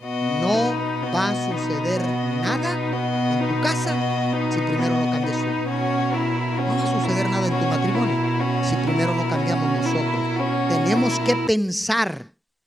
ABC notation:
X:1
M:12/8
L:1/8
Q:3/8=43
K:B
V:1 name="Violin"
d B d B d B d B d B d B | c A c A c A c A c A c A |]
V:2 name="Violin"
F D F D F D F D F D F D | F E F E F E F E F E F E |]
V:3 name="Viola"
B, D B, D B, D B, D B, D B, D | C E C E C E C E C E C E |]
V:4 name="Cello" clef=bass
B,,12 | B,,12 |]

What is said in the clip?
No va a suceder nada en tu casa si primero no cambias tú. No va a suceder nada en tu matrimonio si primero no cambiamos nosotros tenemos que pensar